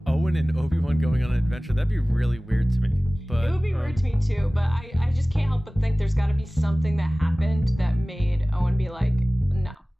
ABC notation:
X:1
M:4/4
L:1/16
Q:"Swing 16ths" 1/4=74
K:Ebphr
V:1 name="Fingered electric bass" clef=bass
E,,3 F,, E,, C,, B,,, z A,,,2 C,, z C,,2 G,,, z | =E,,,3 G,,, ^G,,, _G,,, E,,, z E,,,2 ^G,,, z G,,,2 D,, z | E,,3 F,, E,, C,, B,,, z A,,,2 C,, z C,,2 G,,, z |]